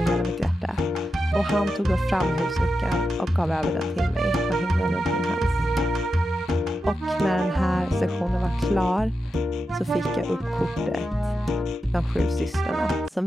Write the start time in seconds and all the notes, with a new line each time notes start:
Already playing: A#1 G#4
0.06 D4 F4 A#4, bombo rim, high conga, high timbale, short guiro
0.25 high timbale, short guiro
0.42 F2, bombo low, high conga, high timbale, long guiro
0.77 F2 D4 F4 A#4, bombo rim, high conga, high timbale, short guiro
0.95 bombo rim, high timbale, short guiro
1.13 D#2 G5, bombo low, high conga, high timbale, long guiro
1.32 D#5, high conga
1.49 D#4 G4 A#4, bombo rim, high conga, high timbale, short guiro
1.67 D5, high timbale, short guiro
1.85 A#1 C5, bombo low, high conga, high timbale, long guiro
2.20 C2 D#4 G4 A#4, bombo rim, high conga, high timbale, low timbale, short guiro
2.38 A#4, bombo rim, high timbale, short guiro
2.56 A#1, bombo low, high conga, high timbale, long guiro
2.92 D4 F4 A#4, bombo rim, high conga, high timbale, short guiro
3.10 high timbale, short guiro
3.27 F2, bombo low, high conga, high timbale, long guiro
3.45 high conga
3.63 F2 D4 F4 A#4, bombo rim, high conga, high timbale, short guiro
3.81 bombo rim, high timbale, short guiro
3.98 A#1 F5, bombo low, high conga, high timbale, long guiro
4.16 D5
4.34 D4 F4 A#4, bombo rim, high conga, high timbale, short guiro
4.52 A#4, high timbale, short guiro
4.70 F2, bombo low, high conga, high timbale, long guiro
4.88 high conga
5.05 F2 D4 F4 A#4, bombo rim, high conga, high timbale, short guiro
5.24 high timbale, short guiro
5.41 A#1, bombo low, high conga, high timbale, long guiro
5.59 high conga
5.77 D4 F4 A#4, bombo rim, high conga, high timbale, short guiro
5.95 high timbale, short guiro
6.13 F2, bombo low, high conga, high timbale, long guiro
6.48 F2 D4 F4 A#4, bombo low, bombo rim, high conga, high timbale, short guiro
6.66 bombo rim, high timbale, short guiro
6.84 D#2 G4, high conga, long guiro
7.02 D#4
7.20 D#4 G4 A#4, high conga, short guiro
7.37 D4, short guiro
7.55 D#2 C4, high conga, long guiro
7.73 high conga
7.91 G2 A#3 D#4 G4 A#4, high conga, short guiro
8.09 A#3, short guiro
8.27 A#1, high conga, long guiro
8.44 high conga
8.62 D4 F4 A#4, high conga, short guiro
8.80 short guiro
8.98 A#1, high conga, long guiro
9.34 D2 D4 F4 A#4, high conga, short guiro
9.52 short guiro
9.69 A#1 F4, high conga, long guiro
9.88 D4, high conga
10.05 D4 F4 A#4, high conga, short guiro
10.23 C4, short guiro
10.40 A#1 A#3, high conga, long guiro
10.59 high conga
10.76 D2 G#3 D4 F4 A#4, high conga, short guiro
10.94 G#3, short guiro
11.12 A#1, high conga, long guiro
11.47 D4 F4 A#4, high conga, short guiro
11.65 short guiro
11.83 A#1, high conga, long guiro
12.18 D2 D4 F4 A#4, high conga, short guiro
12.37 short guiro
12.54 D#2 G4, bombo low, high conga, high timbale, long guiro
12.71 D#4
12.89 D#4 G4 A#4, bombo rim, high conga, high timbale, short guiro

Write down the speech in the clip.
hela mitt hjärta. Och Han tog då fram husnyckeln och gav över den till mig och hängde den runt min hals. Och när den här sessionen var klar så fick jag upp kortet De sju systrarna som